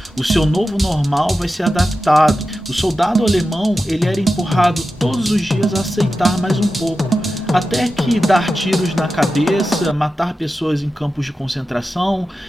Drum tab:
HH |xxoxxxoxxxoxxxox|xxoxxooxxxoxxxox|xxoxxxoxxxoxxxox|xxoxxooxxxoxxxox|
T2 |----------------|----------------|o---o---o---o---|o---o---o---o---|
CG |--O----------O--|--O------O------|--O----------O--|--O------O------|

HH |xxoxxxoxxxoxxxox|
T2 |o-o-o-o-o-o-o-o-|
CG |--O----------O--|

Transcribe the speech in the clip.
o seu novo normal vai ser adaptado. O soldado alemão, ele era empurrado todos os dias a aceitar mais um pouco até que dar tiros na cabeça, matar pessoas em campos de concentração,